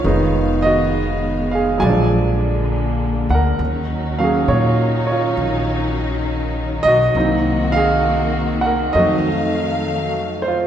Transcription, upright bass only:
X:1
M:4/4
L:1/8
Q:"Swing" 1/4=67
K:Ebdor
V:1 name="Upright bass" clef=bass
F,,,4 B,,,3 =D,, | E,,2 B,,2 B,,,3 _C,, | C,,4 F,,4 |]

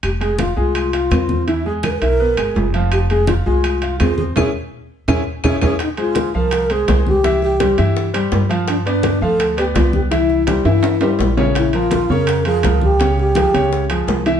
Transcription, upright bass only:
X:1
M:4/4
L:1/8
Q:1/4=167
K:Fm
V:1 name="Upright bass" clef=bass
F,,,3 C,,3 =E,,2- | =E,,3 =B,,,2 G,,, F,,,2- | F,,,3 C,,3 =E,,2 | =E,, z3 E,, z E,, E,, |
z3 C,,3 C,,2- | C,,3 G,,3 G,,2- | G,,3 =D,,3 C,,2- | C,,3 G,,3 B,,,2- |
B,,,3 F,,3 D,,2- | D,,3 D,,3 C,,2 |]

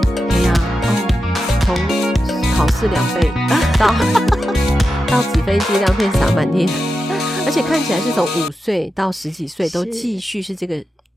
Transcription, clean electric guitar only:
X:1
M:4/4
L:1/16
Q:1/4=113
K:Ebm
V:1 name="Clean electric guitar"
z2 B, z3 B z B, B, B, B, B, D B B | z2 =B, z3 =B z B, B, B, B, B, ^D B B | z2 D z3 d z B, B, F B, B, B, B, B, | z2 E z3 e z E E E E E G e e |]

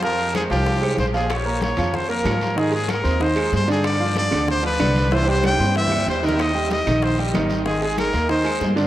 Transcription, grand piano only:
X:1
M:4/4
L:1/8
Q:1/4=189
K:Bbdor
V:1 name="Grand piano"
[F,Ff]2 [A,Ac] [F,Ff]2 [A,Ac]2 [F,Ff] | z [B,Bb]2 [F,Ff]2 [B,Bb] [F,Ff]2 | [E,Ee] [A,Aa]2 [Ccc'] [E,Ee] [A,Aa]2 [=D,=D=d]- | [=D,=D=d] [F,Ff]2 [D,Dd]2 [F,Ff] [D,Dd]2 |
[=E,=E=e] [G,Gg]2 [Ccc'] [E,Ee] [G,Gg]2 [_E,_E_e]- | [E,Ee] [G,Gg]2 [E,Ee]2 [G,Gg] [E,Ee]2 | [E,Ee] [A,Aa]2 [B,Bb] [E,Ee] [A,Aa]2 [=D,=D=d] |]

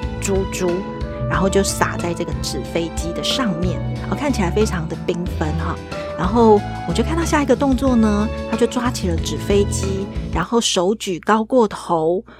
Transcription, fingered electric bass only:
X:1
M:4/4
L:1/16
Q:"Swing 16ths" 1/4=92
K:A
V:1 name="Fingered electric bass" clef=bass
A,,,3 z4 B,,, D,,2 A,,,3 z =C,,2- | =C,,3 z3 B,,,4 ^C,,3 z3 | E,,3 z3 A,,,4 C,,3 z3 | D,,3 z4 E,, A,,,2 E,,,3 z3 |]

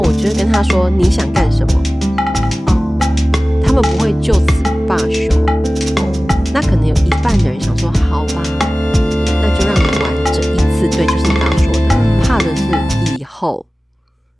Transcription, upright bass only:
X:1
M:4/4
L:1/8
Q:1/4=91
K:Cmix
V:1 name="Upright bass" clef=bass
D,,3 D,, A,,, D,,2 A,,, | D,,3 D,,2 D,,3 | D,,3 D,, A,,, D,, A,,, A,,, | D,,3 D,,2 D,,3 |
D,,3 D,, A,,, D,,2 A,,, |]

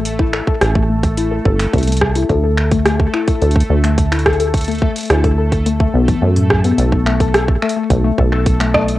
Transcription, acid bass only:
X:1
M:4/4
L:1/8
Q:1/4=107
K:Dmix
V:1 name="Acid bass" clef=bass
A,,, z A,,,3 G,,, C,,2 | D,,3 z D,, D,,3- | D,, z D,,3 B,,, F,,2 | B,,,3 z B,,, B,,,3 |]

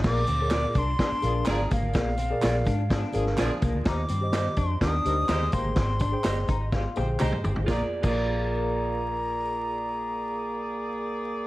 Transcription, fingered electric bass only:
X:1
M:4/4
L:1/16
Q:1/4=126
K:Bbmix
V:1 name="Fingered electric bass" clef=bass
B,,,2 D,,4 C,,2 z2 B,,,2 A,,,2 A,,,2 | B,,,4 B,,,2 A,,4 A,,,2 B,,, z C,, D,, | E,,2 G,,4 F,,2 E,,2 D,,2 E,,2 A,,,2 | A,,,4 G,,,2 A,,,4 B,,,2 C,, z G,,, A,,, |
z3 B,,,12- B,,,- | B,,,16 |]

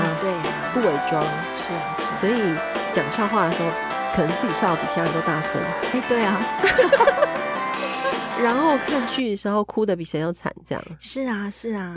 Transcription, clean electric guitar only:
X:1
M:4/4
L:1/8
Q:1/4=156
K:Clyd
V:1 name="Clean electric guitar"
[E,A,DA]2 [E,A,DA] [E,A,DA] [E,CEG]2 [E,CEG] [E,CEG] | [_B,DG]2 [B,DG] [B,DG] [B,DG]2 [B,DG] [E,A,DA] | [E,A,DA]2 [E,A,DA] [E,A,DA] [E,CEG]2 [E,CEG] [E,CEG] | [_B,DG]2 [B,DG] [B,DG] [B,DG]2 [B,DG] [E,A,DA] |
[E,A,DA]2 [E,A,DA] [E,A,DA] [E,CDG]2 [E,CDG] [E,CDG] | E, C E, C D G D C |]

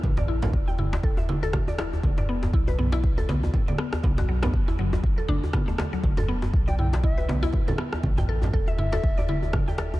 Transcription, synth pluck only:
X:1
M:4/4
L:1/16
Q:"Swing 16ths" 1/4=120
K:Em
V:1 name="Synth pluck"
z d E z2 g E z A e E A z d E z | z d B, z E B B, E z A B, z2 d B, z | B, F F, B, z E F, z2 A D z B, A, A, F, | z A B, z2 d E z E B B, E z A B, z |
z g A z A e E A z d E z2 g A z |]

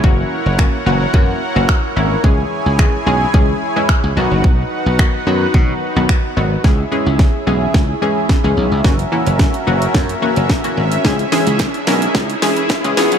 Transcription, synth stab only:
X:1
M:4/4
L:1/16
Q:1/4=109
K:C#dor
V:1 name="Synth stab"
[E,A,CF]3 z [E,A,CF] z [E,A,CF] z [E,A,CF]2 z [E,A,CF]2 z [E,A,CE] z | [E,G,CG]3 z [E,G,CG] z [E,G,CG] z [E,G,CG]2 z [E,G,CE]2 z [D,F,B,F]2- | [D,F,B,F]3 z [D,F,B,F] z [D,F,B,F] z [D,F,B,F]2 z [D,F,B,F]2 z [D,F,B,F] z | [E,G,CG] z [E,G,CG]3 z [E,G,CG]3 z [E,G,CG]2 z [E,G,CG]2 z |
[E,A,CF] z [E,A,CE]3 z [E,A,CF]3 z [E,A,CF]2 z [E,A,CF]2 z | [E,G,CG] z [E,G,CG]3 z [E,G,CA]3 z [E,G,CG]2 z [E,G,CG] [E,B,CG]2 |]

